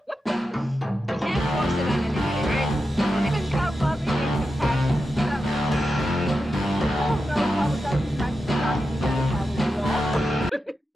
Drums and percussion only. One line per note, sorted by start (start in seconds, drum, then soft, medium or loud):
0.26 snare medium
0.53 high tom medium
0.81 mid tom medium
1.08 floor tom loud
1.21 floor tom loud
1.35 kick loud
1.35 open hi-hat medium
1.62 kick medium
1.62 open hi-hat medium
1.88 snare loud
1.88 open hi-hat medium
2.16 kick medium
2.16 open hi-hat medium
2.43 kick loud
2.43 open hi-hat medium
2.70 kick medium
2.70 open hi-hat medium
2.97 snare loud
2.97 open hi-hat medium
3.25 open hi-hat medium
3.53 kick loud
3.53 open hi-hat medium
3.80 kick medium
3.80 open hi-hat medium
4.06 snare loud
4.06 open hi-hat medium
4.34 kick medium
4.34 open hi-hat medium
4.62 kick loud
4.62 open hi-hat medium
4.90 kick medium
4.90 open hi-hat medium
5.16 snare loud
5.16 open hi-hat medium
5.44 open hi-hat medium
5.71 kick loud
5.71 crash loud
5.98 kick medium
5.98 open hi-hat medium
6.26 snare loud
6.26 open hi-hat medium
6.53 kick medium
6.53 open hi-hat medium
6.80 kick loud
6.80 open hi-hat medium
7.08 kick medium
7.08 open hi-hat medium
7.35 snare loud
7.35 open hi-hat medium
7.63 open hi-hat medium
7.91 kick loud
7.91 open hi-hat medium
8.19 kick medium
8.19 open hi-hat medium
8.48 snare loud
8.48 open hi-hat medium
8.75 kick medium
8.75 open hi-hat medium
9.03 kick loud
9.03 open hi-hat medium
9.30 kick medium
9.30 open hi-hat medium
9.58 snare loud
9.58 open hi-hat medium
9.85 open hi-hat medium
10.13 kick loud
10.13 crash loud
10.41 kick medium
10.41 open hi-hat medium